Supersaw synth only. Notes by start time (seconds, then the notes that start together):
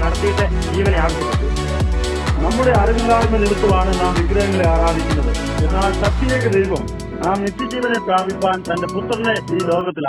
0.03 G#3 B3 E4 F#4 B4
0.50 G#3 B3 E4 F#4 G#4
0.86 D4 F#4 B4
1.21 D4 F#4 D5
1.57 D4 F#4 C#5
1.92 D4 F#4 B4
2.39 D4 F#4 A4
2.75 C#4 F#4 A4
3.10 C#4 F#4 C#5
3.45 C#4 F#4 B4
3.81 C#4 F#4 A4
4.28 C#4 F#4 G#4
4.64 C#4 E4 A4
4.99 C#4 E4 C#5
5.35 C#4 E4 B4
5.70 C#4 E4 A4
5.82 C#4 E4 F#4
6.17 C#4 E4 B4